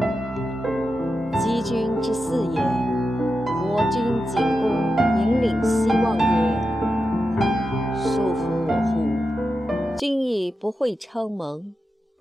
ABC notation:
X:1
M:4/4
L:1/8
Q:1/4=97
K:Am
V:1 name="Upright piano"
e2 c2 a3 z | ^g3 b a2 =g2 | f3 g a4 | g4 f3 d |]
V:2 name="Upright piano" clef=bass
C,, C, [CA] E, C,, C, [CA] E, | B,,, B,, [DB] E, C,, C, [CA] E, | D,, A,, [A,A] F, D,, A,, [A,A] F, | C,, C, [CA] E, D,, D, [B,B] F, |]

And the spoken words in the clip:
击君之四也。我军景公引领希望曰：“束缚我乎？君亦不会称盟。